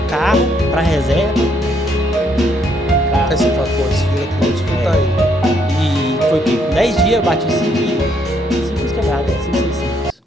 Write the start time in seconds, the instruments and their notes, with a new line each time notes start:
0.08 overdriven electric guitar F3 G#3 C4, clean electric guitar F#4 A#4, ride
0.21 picked electric bass C#2
0.31 picked electric bass C#2, overdriven electric guitar C#3 F3 G#3, upright piano C#5, snare, ride
0.59 picked electric bass C#2, clean electric guitar F4 G#4, kick, ride
0.84 picked electric bass C#2, overdriven electric guitar C#3 F3 G#3 C4, kick, ride
1.09 picked electric bass C#2, overdriven electric guitar F3 G#3 C4, clean electric guitar G#4 C5, kick, ride
1.35 picked electric bass C#2, overdriven electric guitar C#3 F3 G#3 C4, clean electric guitar F4 G#4, snare, ride
1.61 picked electric bass C#2, overdriven electric guitar F3 G#3 C4, clean electric guitar F4 G#4, open hi-hat, ride
1.86 picked electric bass C#2, overdriven electric guitar C#3 F3 G#3 C4, clean electric guitar G#4 C#5, hi-hat pedal, ride
2.11 overdriven electric guitar F3 G#3 C4, clean electric guitar F#4 A#4, upright piano D#5, ride
2.26 picked electric bass C#2
2.37 picked electric bass C#2, overdriven electric guitar C#3 F3 G#3 C4, snare, ride
2.63 picked electric bass C#2, clean electric guitar F4 G#4, kick, ride
2.88 picked electric bass C#2, overdriven electric guitar C#3 F3 G#3 C4, upright piano F5, kick, ride
3.14 picked electric bass C#2, overdriven electric guitar F3 G#3 C4, clean electric guitar G#4 C5, upright piano G#5, kick, ride
3.39 picked electric bass C#2, overdriven electric guitar C#3 F3 G#3 C4, clean electric guitar F4 G#4, upright piano D#5, snare, ride
3.65 picked electric bass C#2, overdriven electric guitar F3 G#3 C4, clean electric guitar F4 G#4, open hi-hat, ride
3.91 picked electric bass F#1, overdriven electric guitar F#2 C#3 F#3 A3 D#4, clean electric guitar A4 C#5, kick, hi-hat pedal, ride
4.16 overdriven electric guitar F#3 A3 D#4, clean electric guitar F#4 A4, ride
4.30 picked electric bass F#1
4.41 picked electric bass F#1, overdriven electric guitar F#2 C#3 F#3 A3 D#4, upright piano C5, snare, ride
4.67 picked electric bass F#1, clean electric guitar F#4 A4, kick, ride
4.93 picked electric bass F#1, overdriven electric guitar C#3 F#3 A3 D#4, upright piano C#5, kick, ride
5.18 picked electric bass F#1, overdriven electric guitar A3 D#4, clean electric guitar A4 C#5, upright piano D#5, kick, ride
5.22 overdriven electric guitar F#3
5.43 picked electric bass F#1, overdriven electric guitar F#2 C#3 F#3 A3 D#4, clean electric guitar F#4 A4, upright piano F#5, snare, ride
5.69 picked electric bass F#1, overdriven electric guitar F#3 A3 D#4, clean electric guitar F#4 A4, open hi-hat, ride
5.95 picked electric bass G#1, overdriven electric guitar G#2 D#3 F#3 C4 D#4, clean electric guitar G#4 C5, hi-hat pedal, ride
6.19 overdriven electric guitar C4 D#4, clean electric guitar F#4 A#4, upright piano D#5, ride
6.24 overdriven electric guitar F#3
6.34 picked electric bass G#1
6.46 picked electric bass G#1, overdriven electric guitar G#2 D#3 F#3 C4 D#4, snare, ride
6.72 picked electric bass G#1, clean electric guitar F4 G#4, kick, ride
6.96 picked electric bass G#1, overdriven electric guitar D#3 F#3 C4 D#4, upright piano F5, kick, snare
7.22 picked electric bass G#1, overdriven electric guitar F#3 C4 D#4, clean electric guitar G#4 C5, snare
7.48 picked electric bass G#1, overdriven electric guitar G#2 D#3 F#3 C4 D#4, clean electric guitar D#4 G#4, upright piano D#5, snare
7.61 snare
7.74 picked electric bass G#1, overdriven electric guitar F#3 C4 D#4, clean electric guitar F4 G#4, snare
7.87 snare
7.99 picked electric bass C#2, overdriven electric guitar C#3 F3 G#3 C4, clean electric guitar G#4 C#5, upright piano C#5, kick, crash
8.25 picked electric bass C#2, overdriven electric guitar F3 G#3 C4, clean electric guitar F#4 A#4, closed hi-hat
8.50 picked electric bass C#2, overdriven electric guitar C#3 F3 G#3 C4, snare, closed hi-hat
8.76 picked electric bass C#2, overdriven electric guitar F3 G#3 C4, clean electric guitar F4 G#4, upright piano A#4, kick, closed hi-hat
9.02 picked electric bass C#2, overdriven electric guitar C#3 F3 G#3 C4, upright piano G#4, kick, closed hi-hat
9.28 picked electric bass C#2, clean electric guitar G#4 C5, upright piano C5, kick, closed hi-hat
9.53 picked electric bass C#2, overdriven electric guitar C#3 F3 G#3 C4, clean electric guitar F4 G#4, upright piano C#5, snare, closed hi-hat
9.78 picked electric bass C#2, overdriven electric guitar F3 G#3 C4, clean electric guitar F4 G#4, open hi-hat
10.05 picked electric bass C#2, overdriven electric guitar C#3 F3 G#3 C4, clean electric guitar G#4 C#5, upright piano F5, closed hi-hat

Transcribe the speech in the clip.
carro, pra reserva, pra... Aí você fala, pô, esse dinheiro aqui eu vou desfrutar É. ele. E foi o quê? Com 10 dias eu bati 5 e... 5 quilos quebrados aí, 5,600